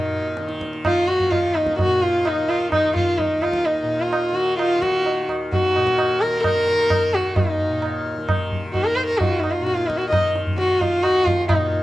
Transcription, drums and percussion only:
0.37 tabla te
0.49 tabla te
0.61 tabla ke
0.73 tabla te
0.85 tabla na, tabla ge
1.08 tabla te
1.20 tabla ge
1.32 tabla tin, tabla ge
1.55 tabla na
1.67 tabla ke
1.79 tabla tin, tabla ge
2.25 tabla na
2.49 tabla na
2.72 tabla na, tabla ge
2.96 tabla ge
3.19 tabla tin, tabla ge
3.42 tabla na
3.53 tabla ke
3.66 tabla tin
4.13 tabla na
4.59 tabla na
4.82 tabla ke
5.06 tabla tin
5.29 tabla na
5.53 tabla tin, tabla ge
5.76 tabla na
5.87 tabla ke
5.98 tabla na
6.44 tabla na, tabla ge
6.67 tabla te
6.90 tabla na, tabla ge
7.14 tabla te
7.36 tabla tin, tabla ge
7.82 tabla na
8.29 tabla na, tabla ge
8.52 tabla ge
8.74 tabla tin, tabla ge
9.21 tabla tin, tabla ge
9.44 tabla na
9.67 tabla te
9.78 tabla te
9.90 tabla ke
10.02 tabla te
10.13 tabla na, tabla ge
10.36 tabla te
10.47 tabla ge
10.58 tabla te
10.81 tabla tin, tabla ge
11.03 tabla na
11.27 tabla tin, tabla ge
11.49 tabla na, tabla ge

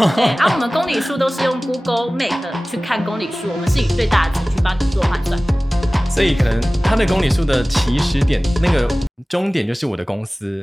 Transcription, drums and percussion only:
0.03 closed hi-hat
0.15 closed hi-hat
0.38 closed hi-hat
0.49 clap, closed hi-hat
0.60 closed hi-hat
0.71 clap
0.83 closed hi-hat
0.94 closed hi-hat
1.06 closed hi-hat
1.29 closed hi-hat
1.40 clap, closed hi-hat
1.51 closed hi-hat
1.62 closed hi-hat
1.74 closed hi-hat
1.85 closed hi-hat
1.97 closed hi-hat
2.20 closed hi-hat
2.31 clap, closed hi-hat
2.42 closed hi-hat
2.53 clap
2.65 closed hi-hat
3.67 kick, closed hi-hat, ride, crash, shaker
3.79 cross-stick, closed hi-hat
3.90 open hi-hat, ride, shaker
4.01 closed hi-hat
4.12 kick, cross-stick, snare, clap, closed hi-hat, ride, shaker
4.24 closed hi-hat
4.35 clap, open hi-hat, ride, shaker
4.47 cross-stick, closed hi-hat
4.58 kick, closed hi-hat, ride, shaker
4.69 closed hi-hat
4.80 cross-stick, open hi-hat, ride
4.92 closed hi-hat
5.03 kick, snare, clap, closed hi-hat, ride, shaker
5.15 cross-stick, closed hi-hat
5.26 open hi-hat, ride, shaker
5.38 closed hi-hat
5.49 kick, cross-stick, closed hi-hat, ride, shaker
5.60 closed hi-hat
5.71 snare, open hi-hat, ride, shaker
5.83 cross-stick, closed hi-hat
5.94 kick, snare, clap, closed hi-hat, ride, shaker
6.06 snare, closed hi-hat
6.17 open hi-hat, ride, shaker
6.29 closed hi-hat
6.40 kick, closed hi-hat, ride, shaker
6.51 cross-stick, closed hi-hat
6.62 snare, open hi-hat, ride, shaker
6.74 closed hi-hat
6.85 kick, cross-stick, snare, clap, closed hi-hat, ride, shaker
6.97 closed hi-hat
7.08 snare, open hi-hat, ride, shaker
7.20 cross-stick, closed hi-hat
7.31 kick, closed hi-hat, ride, shaker
7.42 closed hi-hat
7.53 cross-stick, open hi-hat, ride, shaker
7.65 closed hi-hat
7.76 kick, snare, clap, closed hi-hat, ride, shaker
7.88 cross-stick, closed hi-hat
7.99 clap, open hi-hat, ride, shaker
8.10 closed hi-hat
8.21 kick, cross-stick, closed hi-hat, ride, shaker
8.33 closed hi-hat
8.44 open hi-hat, ride
8.56 cross-stick, closed hi-hat
8.67 kick, snare, clap, closed hi-hat, ride, shaker
8.79 closed hi-hat
8.90 cross-stick, open hi-hat, ride, shaker
9.01 closed hi-hat

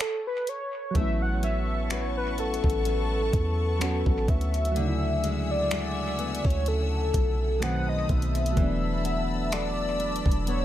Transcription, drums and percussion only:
0.00 finger snap, closed hi-hat
0.47 closed hi-hat
0.95 kick, closed hi-hat
1.43 closed hi-hat
1.90 finger snap, closed hi-hat
2.38 closed hi-hat
2.54 closed hi-hat
2.64 kick
2.70 closed hi-hat
2.85 closed hi-hat
3.33 kick, closed hi-hat
3.81 finger snap, closed hi-hat
4.06 kick
4.28 kick, closed hi-hat
4.41 closed hi-hat
4.54 closed hi-hat
4.65 closed hi-hat
4.76 closed hi-hat
5.24 closed hi-hat
5.71 finger snap, closed hi-hat
6.19 closed hi-hat
6.35 closed hi-hat
6.45 kick
6.50 closed hi-hat
6.66 closed hi-hat
7.14 kick, closed hi-hat
7.62 finger snap, closed hi-hat
8.09 kick, closed hi-hat
8.22 closed hi-hat
8.35 closed hi-hat
8.46 closed hi-hat
8.57 kick, closed hi-hat
9.05 closed hi-hat
9.52 finger snap, closed hi-hat
10.00 closed hi-hat
10.16 closed hi-hat
10.26 kick
10.32 closed hi-hat
10.47 closed hi-hat

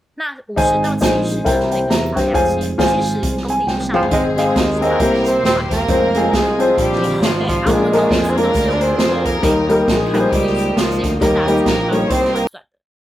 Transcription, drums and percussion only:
0.57 kick, closed hi-hat
0.84 closed hi-hat
1.02 kick, snare, closed hi-hat
1.28 closed hi-hat
1.46 kick, closed hi-hat
1.60 snare
1.71 closed hi-hat
1.90 snare, closed hi-hat
2.17 kick, snare, closed hi-hat
2.34 kick, closed hi-hat
2.61 closed hi-hat
2.79 kick, snare, closed hi-hat
3.05 closed hi-hat
3.23 kick, closed hi-hat
3.37 snare
3.48 closed hi-hat
3.67 snare
3.80 high tom
3.94 mid tom
4.03 floor tom
4.11 kick, closed hi-hat
4.38 closed hi-hat
4.56 kick, snare, closed hi-hat
4.82 closed hi-hat
5.00 kick, closed hi-hat
5.14 snare
5.26 closed hi-hat
5.45 snare, closed hi-hat
5.71 kick, snare, closed hi-hat
5.88 kick, closed hi-hat
6.15 closed hi-hat
6.33 kick, snare, closed hi-hat
6.60 closed hi-hat
6.78 kick, closed hi-hat
6.92 snare
7.04 closed hi-hat
7.22 snare, closed hi-hat
7.49 kick, closed hi-hat
7.66 kick, closed hi-hat
7.93 closed hi-hat
8.11 kick, snare, closed hi-hat
8.37 closed hi-hat
8.55 kick, closed hi-hat
8.69 snare
8.81 closed hi-hat
8.99 snare, closed hi-hat
9.25 kick, closed hi-hat
9.43 kick, closed hi-hat
9.70 closed hi-hat
9.88 kick, snare, closed hi-hat
10.14 closed hi-hat
10.32 kick, closed hi-hat
10.47 snare
10.58 closed hi-hat
10.77 snare, closed hi-hat
11.04 kick, snare, closed hi-hat
11.21 kick, closed hi-hat
11.48 closed hi-hat
11.66 kick, snare, closed hi-hat
11.92 closed hi-hat
12.10 kick, closed hi-hat
12.24 snare
12.35 closed hi-hat

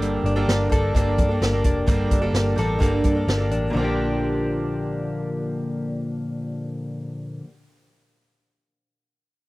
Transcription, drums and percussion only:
0.02 closed hi-hat
0.26 closed hi-hat
0.49 snare, closed hi-hat
0.72 kick, closed hi-hat
0.95 kick, closed hi-hat
1.18 kick, closed hi-hat
1.42 snare, closed hi-hat
1.64 kick, closed hi-hat
1.87 kick, closed hi-hat
2.11 kick, closed hi-hat
2.34 snare, closed hi-hat
2.58 snare, closed hi-hat
2.81 kick, closed hi-hat
3.04 kick, closed hi-hat
3.28 snare, closed hi-hat
3.51 closed hi-hat

